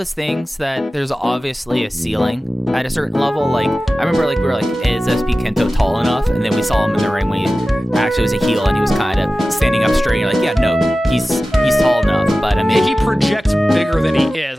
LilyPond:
<<
  \new Staff \with { instrumentName = "Flugelhorn" } { \time 2/4 \key e \major \tempo 4 = 126 r2 | r2 | r2 | r8 gis'8 a'4 |
cis''8 b'4 b'8 | fis'4. r8 | gis'4 b'8 b'8 | cis''8 gis'8 a'4 |
cis''8 b'4 b'8 | gis'8 fis'8 gis'4 | cis''4 b'4 | e''4. r8 |
\key cis \minor dis''4 cis''8 gis'8 | a'4. r8 | dis''4 cis''8. bis'16 | }
  \new Staff \with { instrumentName = "Steel-string acoustic guitar" } { \time 2/4 \key e \major r8 <gis b e'>8 r8 <gis b e'>8 | r8 <fis b d'>8 r8 <fis b d'>8 | r8 <gis b e'>8 r8 <gis b e'>8 | r8 <a cis' e'>8 r8 <a cis' e'>8 |
r8 <gis b e'>8 r8 <gis b e'>8 | r8 <fis b d'>8 r8 <fis b d'>8 | r8 <gis b e'>8 r8 <gis b e'>8 | r8 <a cis' e'>8 r8 <a cis' e'>8 |
r8 <fis b dis'>8 r8 <fis b dis'>8 | r8 <gis cis' e'>8 r8 <gis cis' e'>8 | r8 <fis b dis'>8 r8 <fis b dis'>8 | r8 <gis b e'>8 r8 <gis b e'>8 |
\key cis \minor r8 <gis cis' e'>8 r8 <gis cis' e'>8 | r8 <a cis' fis'>8 r8 <a cis' fis'>8 | r8 <bis dis' gis'>8 r8 <bis dis' gis'>8 | }
  \new Staff \with { instrumentName = "Tuba" } { \clef bass \time 2/4 \key e \major r2 | r2 | e,4 b,,4 | a,,4 f,,4 |
e,,4 fis,8 r8 | b,,4 b,,8 r8 | e,4 ais,,8 r8 | a,,4 a,,8 b,,8 |
b,,4 c,8 r8 | cis,4 gis,,8 r8 | b,,4 b,,8 r8 | e,4 b,,8 r8 |
\key cis \minor cis,4 gis,,4 | fis,4 cis,4 | gis,4 dis,4 | }
  \new DrumStaff \with { instrumentName = "Drums" } \drummode { \time 2/4 r4 r4 | r4 r4 | r4 r4 | r4 r4 |
bd8 sn8 bd8 sn16 sn16 | bd8 sn8 bd8 sn16 sn16 | bd8 sn8 bd8 sn16 sn16 | bd8 sn8 bd8 sn16 sn16 |
bd8 sn8 bd8 sn16 sn16 | bd8 sn8 bd8 sn16 sn16 | bd8 sn8 bd8 sn16 sn16 | bd8 sn8 <bd sn>16 sn16 sn16 sn16 |
<cymc bd>8 sn8 bd8 sn8 | bd8 sn8 bd8 sn8 | bd8 sn8 bd16 sn16 sn8 | }
>>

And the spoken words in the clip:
those things that there's obviously a ceiling at a certain level. Like I remember, like we were like, is SB Kento tall enough? And then we saw him in the ring when he actually was a heel and he was kind of standing up straight. And you're like, yeah, no, he's he's tall enough. But I mean, Yeah, he projects bigger than he is.